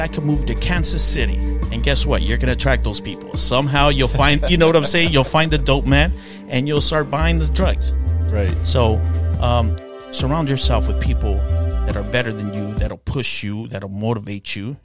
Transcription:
0.00 5.91 G3 medium
0.00 7.84 D4 medium
0.00 8.66 A4 medium
0.00 8.67 A#4 medium
0.34 1.16 G1 medium
0.57 cabasa medium
0.76 kick loud
0.76 cabasa medium
1.20 2.87 A#1 medium
1.42 cabasa medium
1.62 kick medium
1.62 cross-stick medium
1.62 cabasa medium
2.29 cabasa medium
2.48 kick medium
2.48 cabasa medium
3.13 cabasa medium
3.34 kick loud
3.34 cross-stick medium
3.34 cabasa soft
3.77 4.59 G1 medium
3.99 cabasa medium
4.20 kick loud
4.20 cabasa medium
4.85 cabasa medium
5.05 kick loud
5.05 cross-stick medium
5.05 cabasa medium
5.49 5.87 G1 medium
5.71 cabasa medium
5.91 6.11 C2 loud
5.91 12.88 C4 medium
5.91 kick loud
5.91 cabasa medium
6.20 12.88 G4 medium
6.57 cabasa medium
6.76 kick loud
6.76 cross-stick medium
6.76 cabasa soft
7.09 12.88 D5 medium
7.09 12.88 E5 medium
7.20 8.02 C2 medium
7.43 cabasa medium
7.63 kick loud
7.63 cabasa medium
8.06 9.73 E2 medium
8.28 cabasa medium
8.48 kick loud
8.48 cross-stick medium
8.48 cabasa medium
9.14 cabasa medium
9.34 kick loud
9.34 cabasa medium
10.00 cabasa medium
10.19 kick loud
10.19 cross-stick medium
10.19 cabasa medium
10.63 11.45 C2 medium
10.85 cabasa medium
11.05 kick loud
11.05 cabasa soft
11.49 11.69 E2 medium
11.70 11.89 A#1 medium
11.70 cabasa medium
11.90 kick loud
11.90 cross-stick medium
11.90 cabasa soft
12.56 cabasa medium
12.76 12.88 G1 loud
12.76 12.88 G3 medium
12.76 kick medium
12.76 cabasa medium

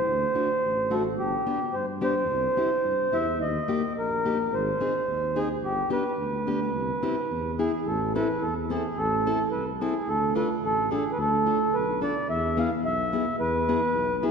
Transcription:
0.00 0.94 C5 medium
0.06 0.25 D2 medium
0.35 0.47 A3 medium
0.35 0.48 D4 soft
0.35 0.48 F#4 medium
0.63 1.19 A1 medium
0.91 1.03 A3 soft
0.91 1.03 D4 soft
0.91 1.03 F#4 medium
0.91 1.03 A4 medium
1.18 1.36 G1 medium
1.18 1.75 G4 medium
1.47 1.59 B3 medium
1.47 1.59 D4 soft
1.47 1.59 G4 medium
1.73 2.31 G2 medium
1.73 1.86 C5 medium
2.01 2.14 B3 medium
2.01 2.14 D4 soft
2.01 2.14 G4 medium
2.01 3.17 C5 medium
2.29 2.48 C2 loud
2.57 2.69 C4 medium
2.57 2.69 E4 soft
2.57 2.70 G4 medium
2.84 3.10 G2 medium
3.12 3.42 E2 medium
3.12 3.25 C4 soft
3.12 3.25 E4 soft
3.12 3.25 G4 soft
3.12 3.39 E5 medium
3.40 3.59 D#2 medium
3.40 3.93 D#5 medium
3.68 3.81 A#3 medium
3.68 3.81 D#4 soft
3.68 3.81 G4 medium
3.97 4.54 A#1 medium
3.97 4.55 A#4 medium
4.25 4.37 A#3 soft
4.25 4.38 D#4 soft
4.25 4.38 G4 medium
4.52 4.71 G#1 loud
4.52 5.39 C5 medium
4.81 4.93 C4 medium
4.81 4.93 D#4 soft
4.81 4.93 G#4 medium
5.08 5.65 D#2 medium
5.36 5.48 C4 soft
5.36 5.48 D#4 medium
5.36 5.48 G#4 medium
5.63 5.82 G1 medium
5.63 5.90 G4 medium
5.90 6.03 B3 medium
5.90 6.03 D4 medium
5.90 6.03 G4 medium
5.90 7.55 B4 medium
6.18 6.76 D2 medium
6.47 6.59 B3 medium
6.47 6.59 D4 soft
6.47 6.59 G4 medium
6.75 6.93 C2 medium
7.03 7.15 C4 medium
7.03 7.15 E4 medium
7.03 7.15 G4 medium
7.30 7.67 E2 medium
7.58 7.71 B3 medium
7.58 7.71 E4 medium
7.58 7.87 G#4 medium
7.58 7.71 G#4 medium
7.86 8.23 A1 medium
7.86 8.13 A4 medium
8.15 8.27 C4 medium
8.15 8.27 E4 medium
8.15 8.27 A4 medium
8.15 8.43 B4 medium
8.41 8.78 E2 medium
8.41 8.54 A4 medium
8.70 8.82 C4 soft
8.70 8.82 E4 soft
8.70 8.98 G#4 medium
8.70 8.82 A4 medium
8.97 9.33 A1 medium
8.97 9.49 A4 loud
9.27 9.38 C4 medium
9.27 9.38 E4 medium
9.27 9.38 A4 medium
9.51 9.89 C2 medium
9.51 9.64 B4 medium
9.81 9.93 C4 medium
9.81 9.94 E4 medium
9.81 10.09 G#4 medium
9.81 9.94 A4 medium
10.08 10.44 D2 medium
10.08 10.34 A4 loud
10.35 10.48 D4 medium
10.35 10.48 F4 medium
10.35 10.48 A4 medium
10.35 10.48 B4 medium
10.63 10.98 A1 medium
10.63 10.90 A4 loud
10.91 11.03 D4 medium
10.91 11.03 F4 soft
10.91 11.12 G#4 medium
10.91 11.03 A4 medium
11.12 11.18 B4 medium
11.17 11.53 D2 medium
11.17 11.75 A4 loud
11.46 11.58 D4 soft
11.46 11.58 F4 medium
11.46 11.59 A4 medium
11.73 12.09 B1 medium
11.73 12.00 B4 medium
12.01 12.14 D4 medium
12.01 12.14 F4 soft
12.01 12.14 A4 medium
12.01 12.28 D5 medium
12.29 12.65 E2 medium
12.29 12.58 E5 medium
12.57 12.69 B3 medium
12.57 12.69 E4 medium
12.57 12.70 G#4 medium
12.57 12.71 F5 medium
12.84 13.20 B1 medium
12.84 13.36 E5 loud
13.13 13.25 B3 medium
13.13 13.25 E4 soft
13.13 13.25 G#4 medium
13.39 13.75 E2 medium
13.39 14.25 B4 loud
13.69 13.80 B3 medium
13.69 13.80 E4 soft
13.69 13.81 G#4 medium
13.94 14.30 B1 medium
14.23 14.31 B3 medium
14.23 14.31 E4 medium
14.23 14.31 G#4 medium

